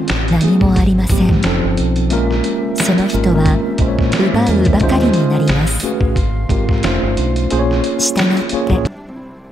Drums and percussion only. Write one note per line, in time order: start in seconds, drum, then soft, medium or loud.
0.08 finger snap medium
0.08 snare loud
0.08 closed hi-hat medium
0.28 closed hi-hat soft
0.41 closed hi-hat medium
0.61 kick medium
0.76 kick loud
0.76 closed hi-hat medium
1.10 kick loud
1.10 closed hi-hat medium
1.29 kick loud
1.29 snare soft
1.43 finger snap medium
1.43 snare loud
1.43 closed hi-hat medium
1.77 closed hi-hat medium
1.96 closed hi-hat soft
2.10 closed hi-hat medium
2.31 snare soft
2.44 closed hi-hat medium
2.78 finger snap medium
2.78 snare loud
2.78 closed hi-hat medium
2.98 closed hi-hat soft
3.10 closed hi-hat medium
3.46 kick loud
3.46 closed hi-hat medium
3.78 kick loud
3.78 closed hi-hat medium
3.99 kick loud
3.99 snare soft
4.12 finger snap medium
4.12 snare loud
4.12 closed hi-hat medium
4.47 closed hi-hat medium
4.65 kick loud
4.65 closed hi-hat soft
4.80 kick loud
4.80 closed hi-hat medium
5.00 snare soft
5.14 closed hi-hat medium
5.48 finger snap medium
5.48 snare loud
5.48 closed hi-hat medium
5.68 closed hi-hat medium
5.80 closed hi-hat medium
6.01 kick loud
6.16 kick medium
6.16 closed hi-hat medium
6.49 kick loud
6.49 closed hi-hat medium
6.69 kick medium
6.69 snare soft
6.83 finger snap medium
6.83 snare loud
6.83 closed hi-hat medium
7.17 closed hi-hat medium
7.36 closed hi-hat soft
7.50 closed hi-hat medium
7.71 snare soft
7.84 closed hi-hat medium
8.17 finger snap medium
8.17 snare loud
8.17 closed hi-hat medium
8.37 closed hi-hat medium
8.49 closed hi-hat medium
8.70 kick medium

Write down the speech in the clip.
何もありません。その人は奪うばかりになります。したがって